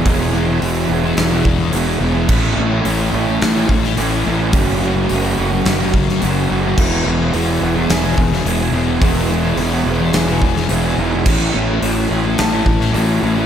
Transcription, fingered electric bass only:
X:1
M:4/4
L:1/8
Q:1/4=107
K:E
V:1 name="Fingered electric bass" clef=bass
E,,,2 E,,, E,,, E,,,2 E,,, E,,, | A,,, A,,, A,,, A,,, A,,, A,,, A,,, A,,, | F,,,2 F,,, F,,, F,,,2 F,,, F,,, | z E,,, E,,, E,,, E,,, E,,, E,,, E,,, |
E,,,2 E,,, E,,, E,,,2 E,,, E,,, | A,,, A,,, A,,, A,,, A,,, A,,, A,,, A,,, |]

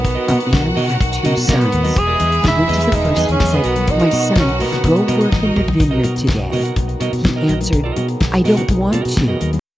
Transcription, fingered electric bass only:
X:1
M:4/4
L:1/16
Q:1/4=125
K:B
V:1 name="Fingered electric bass" clef=bass
B,,,2 B,,2 B,,,2 B,,2 B,,,2 B,, B,, B,,2 D,,2 | E,,,2 E,,2 E,,,2 E,,2 E,,,2 E,, E,, E,,2 B,,,2- | B,,,2 B,,2 B,,,2 B,,2 B,,2 B,,2 =A,,,2 ^A,,,2 | B,,,2 B,,2 B,,,2 B,,2 B,,,2 B,, B,, B,,2 A,,,2 |
B,,,2 B,,2 B,,,2 B,,2 B,,,2 B,, B,, B,,2 D,,2 |]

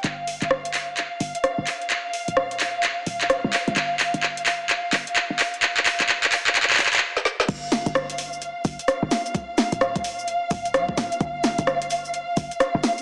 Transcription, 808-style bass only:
X:1
M:4/4
L:1/16
Q:"Swing 16ths" 1/4=129
K:Fmix
V:1 name="808-style bass" clef=bass
G,,,3 G,,,6 z G,,, z2 G,,, z2 | z3 D,,,6 z D,,,3 C,, z C,, | G,,,3 G,,,6 z G,,, z2 G,,, z2 | z3 D,,,6 z D,,,2 z4 |
G,,,3 G,,,6 z G,,, z2 G,,, z2 | z3 D,,,6 z D,,,2 C,, D,,, D,,, z | G,,,3 G,,,6 z G,,, z2 G,,, z2 |]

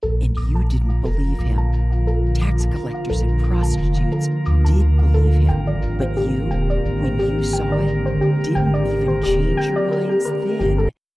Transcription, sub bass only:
X:1
M:4/4
L:1/8
Q:"Swing 16ths" 1/4=88
K:Bb
V:1 name="Sub bass" clef=bass
B,,, B,,,2 F,,, B,,,4 | z B,,,2 F,,, z D,,3 | _A,,, A,,,2 E,,, A,,,4 | z _A,,,2 E,,, z3 G,,, |]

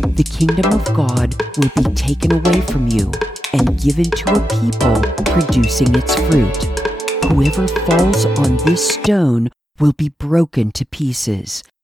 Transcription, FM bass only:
X:1
M:4/4
L:1/16
Q:"Swing 16ths" 1/4=132
K:Ador
V:1 name="FM bass" clef=bass
A,,,6 A,,, A,,6 z2 G,,, | B,,,6 B,,, F,,,6 z2 A,,, | A,,,6 A,,, A,,4 C,, z E,,, C,, z | B,,,6 B,,, F,,,6 z2 A,,, |
A,,,6 A,,, A,,6 z3 |]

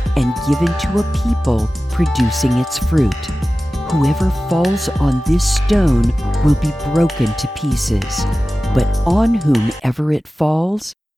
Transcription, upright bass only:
X:1
M:4/4
L:1/16
Q:"Swing 16ths" 1/4=98
K:Gm
V:1 name="Upright bass" clef=bass
z2 D,,3 D,,3 D,,3 C,,2 D,,3 | z2 D,,3 D,,3 D,,3 C,,2 D,,3 | z2 G,,,3 G,,,3 G,,,3 F,,,2 G,,,3 | z2 G,,,3 G,,,3 G,,,3 F,,,2 G,,,3 |]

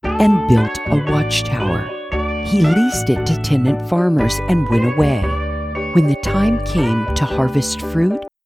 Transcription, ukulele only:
X:1
M:4/4
L:1/8
Q:"Swing" 1/4=116
K:D
V:1 name="Ukulele"
[DFAd]2 [DFAd] [DFd] [DFAd]2 [DFAd] [DFd] | [DFAd]2 [DFAd] [DFd] [DFAd]2 [DFAd] [DFd] | [DGBd]2 [DGBd] [DGd] [DGBd]2 [DGBd] [DGd] | [DGBd]2 [DGBd] [DGd] [DGBd]2 [DGBd] [DGd] |]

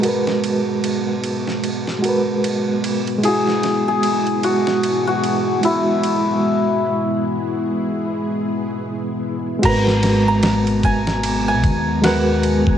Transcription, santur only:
X:1
M:4/4
L:1/16
Q:"Swing 16ths" 1/4=75
K:G#m
V:1 name="Santur"
z16 | G3 G3 F3 F3 E3 z | z16 | a3 a3 g3 g3 f3 z |]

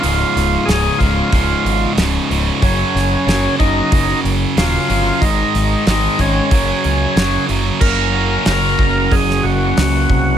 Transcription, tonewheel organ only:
X:1
M:4/4
L:1/8
Q:1/4=92
K:Gblyd
V:1 name="Tonewheel organ"
F2 A F3 z2 | D3 E2 z F2 | E2 E D4 z | B4 A G3 |]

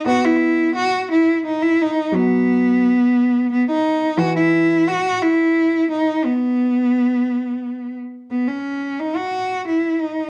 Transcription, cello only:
X:1
M:3/4
L:1/16
Q:1/4=87
K:B
V:1 name="Cello"
F E3 F2 E2 D E D2 | B,8 B, D3 | F E3 F2 E4 D2 | B,8- B,2 z2 |
B, C3 D F3 E2 D2 |]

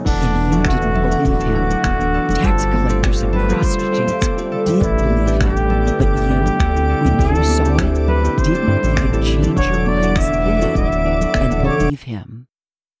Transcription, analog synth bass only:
X:1
M:4/4
L:1/16
Q:"Swing 16ths" 1/4=101
K:Dlyd
V:1 name="Analog synth bass" clef=bass
E,,,6- E,,, z D,,,3 z D,,,2 z E,,, | =G,,,6- G,,, z8 z | A,,,6- A,,, z =G,,,3 z D,,2 z D,, | D,,6- D,, z3 =G,, A,,,4 z |
E,,,6- E,,, z D,,,3 z D,,,2 z E,,, |]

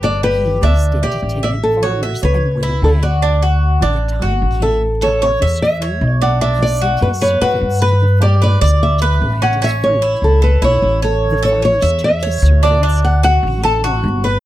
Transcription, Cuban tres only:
X:1
M:4/4
L:1/8
Q:1/4=150
K:Amix
V:1 name="Cuban tres"
D G2 D2 G2 e- | e c e c2 E2 F | D F2 D2 F2 e | z A c e2 c2 D |
D2 F2 B F2 B- | B G B d2 B2 C | C2 E2 A E2 c- | c A c e2 c2 D |
D2 F2 A F2 B |]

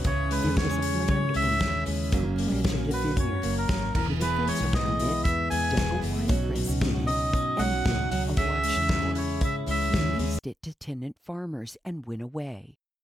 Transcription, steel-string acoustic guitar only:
X:1
M:4/4
L:1/16
Q:1/4=115
K:C#dor
V:1 name="Steel-string acoustic guitar"
[C,E,CEG]3 [CEG]2 [CEG]4- [CEG] [E,CEG]2 [E,CEG]2 [E,CEG]2 | [F,,C,F,A,CA]3 [F,A,CA]2 [F,A,CA]4- [F,A,CA] [F,A,CA]2 [F,A,CA]2 [E,B,EG]2 | [E,B,EG]3 [B,EG]2 [B,EG]4- [B,EG] [E,B,EG]2 [E,B,EG]2 [E,B,EG]2 | [B,,F,CDF]3 [CDF]2 [CDF]4- [CDF] [F,CDF]2 [F,CDF]2 [F,CDF]2 |
[C,E,CEG]3 [CEG]2 [CEG]4- [CEG] [E,CEG]2 [E,CEG]2 [E,CEG]2 |]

